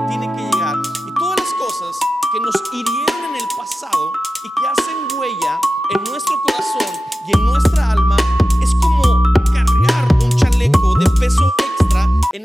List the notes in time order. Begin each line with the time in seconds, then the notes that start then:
Already playing: B2 A3 C#4 E4 A5
0.52 D6, closed hi-hat
0.74 E6
0.84 closed hi-hat
0.95 closed hi-hat
1.16 D6
1.38 C#6, finger snap, snare, closed hi-hat
1.69 closed hi-hat
2.01 B5, closed hi-hat
2.23 D6, closed hi-hat
2.44 E6
2.55 cross-stick
2.65 closed hi-hat
2.86 D6, closed hi-hat
3.08 B5, finger snap, snare, closed hi-hat
3.40 closed hi-hat
3.50 closed hi-hat
3.72 closed hi-hat
3.93 C#6, closed hi-hat
4.14 E6
4.25 closed hi-hat
4.35 closed hi-hat
4.57 D6
4.78 C#6, finger snap, snare, closed hi-hat
5.10 closed hi-hat
5.42 B5, closed hi-hat
5.63 C#6, closed hi-hat
5.84 D6
5.95 cross-stick
6.06 closed hi-hat
6.27 C#6, closed hi-hat
6.48 A5, finger snap, snare, closed hi-hat
6.59 cross-stick
6.80 snare, closed hi-hat
6.87 closed hi-hat
6.94 closed hi-hat
7.12 closed hi-hat
7.33 B1 D6, kick, closed hi-hat
7.55 E6
7.65 B1, kick, closed hi-hat
7.76 closed hi-hat
7.97 D6
8.18 C#6, finger snap, snare, closed hi-hat
8.40 B1, kick
8.50 closed hi-hat
8.82 B5, closed hi-hat
9.04 B1 D6, closed hi-hat
9.25 E6
9.35 B1, kick, cross-stick
9.46 closed hi-hat
9.67 D6, closed hi-hat
9.78 B2
9.89 B5, finger snap, snare, closed hi-hat
10.10 B2, kick
10.21 closed hi-hat
10.31 closed hi-hat
10.42 B1, kick
10.52 closed hi-hat
10.63 D3
10.74 B1 C#6, kick, closed hi-hat
10.95 F#3 E6
11.06 B1, kick, closed hi-hat
11.16 closed hi-hat
11.38 F#2 D6
11.59 C#6, finger snap, snare, closed hi-hat
11.80 B1, kick
11.91 closed hi-hat
12.12 D2
12.23 B5, closed hi-hat